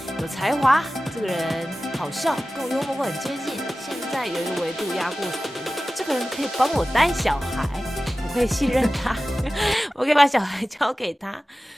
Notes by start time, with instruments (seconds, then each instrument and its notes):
Already playing: analog synth pad C3 G3 D4 E4 C5, riser
0.08 analog synth bass C2, synth arpeggio sound C4, supersaw synth E5 G5, closed hi-hat, cabasa
0.19 synth arpeggio sound D3, kick, snare, closed hi-hat, cabasa
0.29 analog synth bass C2, synth arpeggio sound G3, closed hi-hat, cabasa
0.41 analog synth bass G1, synth arpeggio sound D3, supersaw synth E5 G5, open hi-hat
0.52 analog synth bass C2, synth arpeggio sound C4, closed hi-hat, cabasa
0.63 synth arpeggio sound D3, supersaw synth E5 G5, kick, snare, closed hi-hat, cabasa
0.73 synth arpeggio sound G3, closed hi-hat, cabasa
0.84 analog synth bass C2, synth arpeggio sound E4, open hi-hat
0.95 analog synth bass C2, synth arpeggio sound C4, supersaw synth E5 G5, closed hi-hat, cabasa
1.06 synth arpeggio sound D3, kick, snare, closed hi-hat, cabasa
1.17 analog synth bass C2, synth arpeggio sound G3, closed hi-hat, cabasa
1.28 synth arpeggio sound D3, supersaw synth E5 G5, open hi-hat
1.39 analog synth bass C2, synth arpeggio sound C4, cabasa
1.50 synth arpeggio sound D3, supersaw synth E5 G5, kick, snare, closed hi-hat, cabasa
1.61 synth arpeggio sound G3, closed hi-hat, cabasa
1.72 analog synth bass C2, synth arpeggio sound E4, open hi-hat
1.83 analog synth bass C2, synth arpeggio sound C4, supersaw synth E5 G5, closed hi-hat, cabasa
1.94 synth arpeggio sound D3, kick, snare, closed hi-hat, cabasa
2.05 analog synth bass C2, synth arpeggio sound G3, closed hi-hat, cabasa
2.16 analog synth bass G1, synth arpeggio sound D3, supersaw synth E5 G5, open hi-hat
2.26 analog synth bass C2, synth arpeggio sound C4, open hi-hat, cabasa
2.38 synth arpeggio sound D3, supersaw synth E5 G5, kick, snare, closed hi-hat, cabasa
2.49 synth arpeggio sound G3, closed hi-hat, cabasa
2.60 analog synth bass C2, synth arpeggio sound E4, open hi-hat
2.71 analog synth bass C2, synth arpeggio sound C4, supersaw synth E5 G5, closed hi-hat, cabasa
2.82 synth arpeggio sound D3, kick, snare, closed hi-hat, cabasa
2.92 analog synth bass C2, synth arpeggio sound G3, closed hi-hat, cabasa
3.03 synth arpeggio sound D3, supersaw synth E5 G5, open hi-hat
3.14 analog synth bass C2, synth arpeggio sound C4, cabasa
3.25 synth arpeggio sound D3, analog synth pad D4 F4 A4 A#4, supersaw synth E5 G5, kick, snare, closed hi-hat, cabasa
3.36 synth arpeggio sound G3, closed hi-hat, cabasa
3.47 analog synth bass G1, synth arpeggio sound E4, snare, open hi-hat
3.58 analog synth bass G1, synth arpeggio sound C4, supersaw synth E5 G5, closed hi-hat, cabasa
3.69 synth arpeggio sound D3, supersaw synth E5 G5, kick, snare, closed hi-hat, cabasa
3.80 analog synth bass G1, synth arpeggio sound G3, closed hi-hat, cabasa
3.91 analog synth bass G2, synth arpeggio sound E4, snare, open hi-hat
4.02 analog synth bass G1, synth arpeggio sound C4, supersaw synth E5 G5, closed hi-hat, cabasa
4.13 synth arpeggio sound D3, supersaw synth E5 G5, kick, snare, closed hi-hat, cabasa
4.24 synth arpeggio sound G3, closed hi-hat, cabasa
4.35 analog synth bass G1, synth arpeggio sound E4, snare, open hi-hat
4.46 analog synth bass G1, synth arpeggio sound C4, supersaw synth E5 G5, closed hi-hat, cabasa
4.57 supersaw synth E5 G5, kick, snare, closed hi-hat, cabasa
4.68 analog synth bass G1, synth arpeggio sound G3, closed hi-hat, cabasa
4.79 synth arpeggio sound E4, snare, open hi-hat
4.89 analog synth bass G1, synth arpeggio sound C4, supersaw synth E5 G5, cabasa
5.00 synth arpeggio sound D3, supersaw synth E5 G5, kick, snare, closed hi-hat, cabasa
5.11 synth arpeggio sound G3, snare, closed hi-hat, cabasa
5.22 analog synth bass G1, synth arpeggio sound D3, supersaw synth E5 G5, snare, open hi-hat
5.33 analog synth bass G1, synth arpeggio sound G3, snare, closed hi-hat, cabasa
5.44 synth arpeggio sound D3, supersaw synth E5 G5, kick, snare, closed hi-hat, cabasa
5.55 analog synth bass G1, synth arpeggio sound G3, snare, closed hi-hat, cabasa
5.66 analog synth bass G2, synth arpeggio sound D3, supersaw synth E5 G5, snare, open hi-hat
5.77 analog synth bass G1, synth arpeggio sound G3, snare, open hi-hat, cabasa
5.88 synth arpeggio sound D3, supersaw synth E5 G5, kick, snare, closed hi-hat, cabasa
5.99 synth arpeggio sound G3, snare, closed hi-hat, cabasa
6.10 analog synth bass G1, synth arpeggio sound D3, supersaw synth E5 G5, snare, open hi-hat
6.20 analog synth bass G1, synth arpeggio sound G3, snare, cabasa
6.32 synth arpeggio sound D3, supersaw synth E5 G5, kick, snare, closed hi-hat, cabasa
6.43 analog synth bass G1, synth arpeggio sound G3, snare, closed hi-hat, cabasa
6.54 synth arpeggio sound D3, supersaw synth E5 G5, snare, open hi-hat
6.65 analog synth bass G2, synth arpeggio sound G3, snare, cabasa
6.76 synth arpeggio sound F3, analog synth pad C4 F4 G4, supersaw synth E5 G5, kick, closed hi-hat, crash, cabasa
6.87 synth arpeggio sound C4, closed hi-hat, cabasa
6.98 analog synth bass F1, synth arpeggio sound F3, open hi-hat
7.08 analog synth bass F1, synth arpeggio sound F4, supersaw synth E5 G5, closed hi-hat, cabasa
7.19 synth arpeggio sound F3, kick, clap, closed hi-hat, cabasa
7.30 analog synth bass F1, synth arpeggio sound G4, closed hi-hat, cabasa
7.41 analog synth bass F2, synth arpeggio sound F3, supersaw synth E5 G5, open hi-hat
7.52 analog synth bass F1, synth arpeggio sound C4, closed hi-hat, cabasa
7.63 synth arpeggio sound F3, kick, closed hi-hat, cabasa
7.74 synth arpeggio sound F4, supersaw synth E5 G5, closed hi-hat, cabasa
7.85 analog synth bass F1, synth arpeggio sound F3, open hi-hat
7.96 analog synth bass F1, synth arpeggio sound G4, closed hi-hat, cabasa
8.07 synth arpeggio sound F3, kick, clap, closed hi-hat, cabasa
8.17 analog synth bass F1, synth arpeggio sound C4, supersaw synth F5 A5, closed hi-hat, cabasa
8.29 synth arpeggio sound F3, open hi-hat
8.40 analog synth bass F1, synth arpeggio sound F4, cabasa
8.51 analog synth pad C3 C4 D4 E4, synth arpeggio sound D3, supersaw synth C5 E5, kick, closed hi-hat, cabasa
8.62 synth arpeggio sound D4, closed hi-hat, cabasa
8.73 analog synth bass C2, synth arpeggio sound D3, open hi-hat
8.84 analog synth bass C2, synth arpeggio sound G3, supersaw synth C5 E5, closed hi-hat, cabasa
8.95 synth arpeggio sound D3, kick, clap, closed hi-hat, cabasa
9.06 analog synth bass C2, synth arpeggio sound C4, closed hi-hat, cabasa
9.17 analog synth bass G1, synth arpeggio sound D3, supersaw synth C5 E5, open hi-hat
9.28 analog synth bass C2, synth arpeggio sound D4, open hi-hat, cabasa
9.38 synth arpeggio sound D3, kick, closed hi-hat, cabasa
9.49 synth arpeggio sound G3, supersaw synth C5 E5, closed hi-hat, cabasa
9.60 analog synth bass C2, synth arpeggio sound D3, open hi-hat